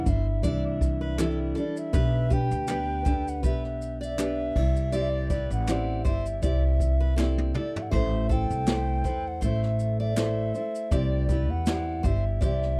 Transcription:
Already playing: F#5
0.04 G1 G3 D4 E4 C5, kick, shaker
0.09 E5
0.42 C2 E3 G3 D4 E4 D5 E5, kick, shaker
0.81 kick, shaker
1.01 B4
1.18 C3 E3 G3 D4 E4 A4, cross-stick, clap, shaker
1.55 G3 D4 E4 A4 D5, shaker
1.77 E5, shaker
1.93 B1 B3 D4 G4 B4, kick, shaker
2.30 D4 G4 B4 G5, kick, shaker
2.51 D2, shaker
2.67 B3 D4 G4 B4, cross-stick, clap, shaker
3.04 D2 D4 G4 A4 B4, kick, shaker
3.28 F#5, shaker
3.43 B1 B3 D4 G4 B4 E5, kick, shaker
3.64 cross-stick
3.82 shaker
4.01 D5 E5, shaker
4.18 B3 D4 G4 B4, cross-stick, clap, shaker
4.56 C2 E4 G4 D5, kick, crash
4.76 shaker
4.92 C4 E4 G4 D5, shaker
5.01 E5
5.09 D5
5.30 E4 G4 B4 D5, kick, shaker
5.51 A1 F#5, shaker
5.67 C4 E4 G4 D5, cross-stick, clap, shaker
6.04 G1 E4 G4 C5 D5 E5, kick, shaker
6.26 shaker
6.42 C2 C4 E4 G4 D5 E5, kick, shaker
6.80 kick, shaker
7.00 B4
7.16 C4 E4 G4 A4 D5, snare, clap
7.38 high tom
7.54 E4 G4 A4 D5, mid tom
7.76 E5, floor tom
7.82 F#5
7.89 A1 A3 E4 C5 E5, kick, splash
7.94 A4 C5
8.29 E4 A4 C5 G5, kick, shaker
8.50 C2, shaker
8.67 A3 E4 A4 C5, snare, clap, shaker
9.04 E2 E4 A4 B4 C5, kick, shaker
9.27 F#5
9.41 A1 A3 E4 A4 C5 E5, kick, shaker
9.63 snare
9.79 shaker
10.00 D5 E5
10.16 A3 E4 A4 C5, snare, clap, shaker
10.54 E4 A4 C5, shaker
10.75 shaker
10.91 C2 C4 E4 G4 D5 E5, kick, shaker
10.96 D5
11.29 E4 G4 B4 D5, kick, shaker
11.50 E2 F#5
11.66 C4 E4 G4 D5, snare, clap, shaker
12.03 G1 E4 G4 C5 D5 E5, kick, shaker
12.41 C2 C4 E4 G4 D5 E5, kick, shaker
12.62 snare

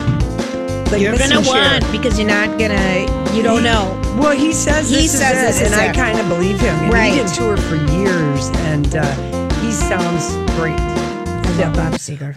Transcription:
Already playing: F1 D4 F4
0.19 F3 A3 C4 D#4, kick, closed hi-hat
0.29 A1, closed hi-hat
0.38 snare, closed hi-hat
0.53 F3 A3 C4 F4, muted picked electric bass stroke
0.68 G1, closed hi-hat
0.86 F1 F3 A3 C4 D4, kick, snare, closed hi-hat
1.16 F1, kick, closed hi-hat
1.25 F3 A3 C4 D#4
1.34 snare, closed hi-hat
1.49 F3 A3 C4 F4
1.64 G1 C4, closed hi-hat
1.74 E2
1.81 D#2 D#3 G3 A#3 D4 D#4, kick, snare, closed hi-hat
2.10 D#3 G3 A#3 D#4, kick, closed hi-hat
2.20 G2, closed hi-hat
2.29 D#4, snare, closed hi-hat
2.44 D#3 G3 A#3 D#4, muted picked electric bass stroke
2.59 F2, closed hi-hat
2.69 C4
2.77 D#2 D#3 G3 A#3 D4, kick, snare, closed hi-hat
3.07 D#2, kick, closed hi-hat
3.15 D#3 G3 A#3 D#4
3.25 snare, closed hi-hat
3.39 D#3 G3 A#3 C4
3.55 F2 D4, closed hi-hat
3.65 A1
3.72 G#1 D#3 G#3 C4 D#4, kick, snare, closed hi-hat
4.02 D#3 G#3 C4 D#4, kick, closed hi-hat
4.13 C2
4.21 snare, closed hi-hat
4.35 D#3 G#3 C4 D#4, muted picked electric bass stroke, snare
4.51 A#1, closed hi-hat
4.68 G#1 D#3 G#3 C4 D#4, kick, snare, closed hi-hat
4.99 G#1, kick, closed hi-hat
5.07 D#3 G#3 C4 F4
5.16 D#5, snare
5.30 D#3 G#3 C4 D#4, high tom
5.46 A#1 C4 G#5, mid tom
5.56 B1, floor tom
5.64 A#1 F3 A#3 D4 F4, kick, snare, closed hi-hat
5.94 F3 A#3 D4 F4, kick, closed hi-hat
6.05 D2, closed hi-hat
6.13 snare, closed hi-hat
6.27 F3 A#3 D4 F4, muted picked electric bass stroke, snare
6.41 C2 G4, closed hi-hat
6.59 F3 A#3 D4 F4, kick, snare, closed hi-hat
6.76 closed hi-hat
6.92 A#1, kick, closed hi-hat
6.99 F3 A#3 D4 F4
7.10 snare, closed hi-hat
7.23 F3 A#3 D4 F4
7.37 A#1 F4, closed hi-hat
7.49 F#1
7.55 F1 F3 A3 C4 D4 F4, kick, snare, closed hi-hat
7.86 F3 A3 C4 F4, kick, closed hi-hat
7.97 A1, closed hi-hat
8.05 snare, closed hi-hat
8.20 F3 A3 C4 F4, muted picked electric bass stroke
8.36 G1, closed hi-hat
8.52 F1 F3 A3 C4 F4, kick, snare, closed hi-hat
8.70 closed hi-hat
8.84 F1, kick, closed hi-hat
8.91 F3 A3 C4 F4
9.02 C2, snare, closed hi-hat
9.16 F3 A3 C4 F4
9.32 F2 C4, closed hi-hat
9.49 D#2 D#3 G3 A#3 D4 D#4, kick, snare, closed hi-hat
9.79 D#3 G3 A#3 D4 F4, kick, closed hi-hat
9.91 G2
9.99 snare, closed hi-hat
10.13 D#3 G3 A#3 D#4, muted picked electric bass stroke, snare
10.29 F2 G4, closed hi-hat
10.46 D#2 D#3 G3 A#3 D#4 F4, kick, snare, closed hi-hat
10.78 D#2, kick, closed hi-hat
10.86 D#3 G3 A#3 D#4
10.96 snare, closed hi-hat
11.09 D#3 G3 A#3 D#4
11.26 F2 F4, closed hi-hat
11.35 A1
11.42 D#3 G#3 C4 D4 D#4, kick, snare, closed hi-hat
11.73 D#3 G#3 C4 D#4, kick, closed hi-hat
11.83 C2, closed hi-hat
11.92 snare, closed hi-hat

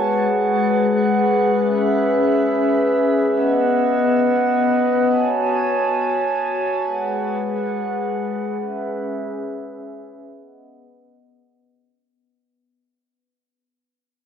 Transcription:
Already playing: G#3 G#4 B4 F#5
1.58 C#4 E5
3.33 B3 D#5 F#5
5.09 F#4 C#5 G#5 A5
6.84 G#3 G#4 B4 F#5
8.59 C#4 G#4 E5
10.34 B3 D#5 F#5

